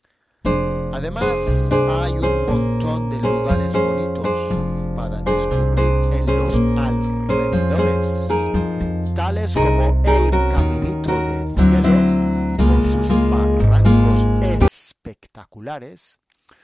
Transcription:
0.45 upright bass F1, nylon-string guitar F3 D4 G#4 C5
1.21 nylon-string guitar D4 G#4 C5
1.46 upright bass C2, nylon-string guitar C3
1.71 nylon-string guitar D4 G#4 C5
2.22 nylon-string guitar C#4 G#4 C5
2.48 upright bass A#1, nylon-string guitar A#3
3.23 nylon-string guitar C#4 G#4 C5
3.49 upright bass F2, nylon-string guitar F3
3.74 nylon-string guitar C#4 G#4 C5
4.24 nylon-string guitar D4 G#4 C5
4.50 upright bass F1, nylon-string guitar F3, shaker
4.77 shaker
5.01 shaker
5.26 nylon-string guitar D4 G#4 C5, shaker
5.50 upright bass C2, nylon-string guitar C3, shaker
5.77 nylon-string guitar D4 G#4 C5, shaker
6.03 shaker
6.27 nylon-string guitar C#4 G#4 C5, shaker
6.52 upright bass A#1, nylon-string guitar A#3, shaker
6.78 shaker
7.03 shaker
7.29 nylon-string guitar C#4 G#4 C5, shaker
7.52 upright bass F2, nylon-string guitar F3, shaker
7.78 nylon-string guitar C#4 G#4 C5, shaker
8.03 shaker
8.29 nylon-string guitar D#4 G#4 A#4, shaker
8.54 upright bass F2, nylon-string guitar F3, shaker
8.80 upright bass F2, shaker
9.06 shaker
9.31 shaker
9.55 upright bass C2, nylon-string guitar C3 D#4 G#4 A#4, shaker
9.81 shaker
10.06 nylon-string guitar D#4 G#4 A#4, shaker
10.32 nylon-string guitar C#4 F#4 A#4, shaker
10.57 upright bass D#2, nylon-string guitar D#3, shaker
10.82 upright bass D#2, shaker
11.07 nylon-string guitar C#4 F#4 A#4, shaker
11.32 shaker
11.57 upright bass D2, nylon-string guitar D3 F#3 C4 E4, shaker
11.83 nylon-string guitar F#3 C4 E4, shaker
12.08 shaker
12.33 shaker
12.58 upright bass C#2, nylon-string guitar C#3 G#3 A#3 F4, shaker
12.84 upright bass C#2, shaker
13.09 nylon-string guitar G#3 A#3 F4, shaker
13.35 shaker
13.59 upright bass G#1, nylon-string guitar G#2, shaker
13.85 nylon-string guitar G#3 A#3 F4, shaker
14.10 shaker
14.35 shaker
14.60 upright bass D#2, nylon-string guitar D#3 B3 C#4 G4, shaker

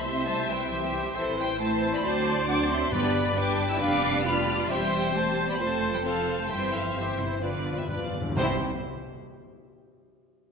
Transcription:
Already playing: double bass section C2, french horn section G3 E4, trumpet C5, violin section E5
0.05 viola section G3 E4, cello section C4, flute section E5, violin section C6
0.17 viola section C4 G4
0.27 viola section G3 E4, cello section A3, flute section C5, violin section A5
0.39 viola section C4 G4
0.49 cello section G3, viola section G3 E4, flute section B4, violin section G5
0.61 viola section C4 G4
0.71 cello section E3, viola section G3 E4, flute section G4, violin section E5
0.83 viola section C4 G4
0.94 viola section G3 E4
1.05 viola section C4 G4
1.15 double bass section A1, cello section E3, french horn section E3 E4, viola section C4 E4, flute section A4, violin section C5 E5, trumpet C5
1.37 cello section G3, flute section B4, violin section G5
1.59 french horn section E3 E4, cello section A3, viola section C4 E4, flute section C5, trumpet C5, violin section A5
1.93 cello section B3, flute section D5, violin section B5
2.03 double bass section D2, french horn section F#3 D4, cello section A3, viola section C4 F#4, trumpet C5, flute section C5, violin section D5 A5
2.48 french horn section F#3 D4, viola section C4 F#4, cello section D4, trumpet C5, flute section F#5, violin section D6
2.70 cello section C4, flute section E5, violin section C6
2.91 double bass section G1, timpani G2, french horn section G3 D4, cello section B3, viola section D4 G4, trumpet B4, violin section D5 B5, flute section D5
3.36 french horn section G3 D4, cello section D4, viola section D4 G4, trumpet B4, violin section B4 D6, flute section G5
3.69 cello section E4, flute section G5, violin section E6
3.79 double bass section F1, french horn section G3 D4, viola section B3 G4, cello section D4, trumpet B4, violin section D5 D6, flute section F5
4.24 french horn section G3 D4, viola section B3 G4, cello section F4, trumpet B4, violin section D5 F6, flute section B5
4.69 double bass section E1, cello section G3, french horn section G3 C4, viola section C4 G4, trumpet C5, flute section C5, violin section E5 G5
5.14 cello section A3, flute section C5, violin section C5 A5
5.48 cello section B3, flute section D5, violin section B5
5.59 double bass section F1, french horn section F3 C4, cello section A3, viola section C4 F4, violin section A4 A5, flute section C5, trumpet C5
5.93 cello section G3, flute section B4, violin section G5
6.04 cello section F3, french horn section F3 C4, viola section C4 F4, flute section A4, trumpet C5, violin section F5
6.39 cello section A3, flute section C5, violin section A5
6.50 double bass section G1, french horn section E3 C4, cello section G3, viola section C4 E4, flute section C5, trumpet C5, violin section E5 G5
6.73 cello section F3, flute section A4, violin section F5
6.96 cello section E3, french horn section E3 C4, viola section C4 E4, flute section G4, trumpet C5, violin section C5 E5
7.19 cello section C3, flute section E4, violin section C5
7.41 timpani G2, cello section D3, french horn section F3 D4, viola section B3 F4, flute section F4, trumpet B4, violin section B4 D5
7.50 timpani G2
7.57 timpani G2
7.65 timpani G2
7.73 timpani G2, cello section E3, flute section G4
7.77 timpani G2, violin section E5
7.88 timpani G2, cello section D3, french horn section F3 D4, viola section B3 F4, flute section F4, trumpet B4, violin section B4 D5
7.97 timpani G2
8.04 timpani G2
8.13 timpani G2
8.21 timpani G2
8.29 timpani G2
8.37 double bass section C2, timpani C3, french horn section G3 E4, viola section C4 E4, cello section C4, violin section E4 G4 C5, flute section C5, trumpet C5

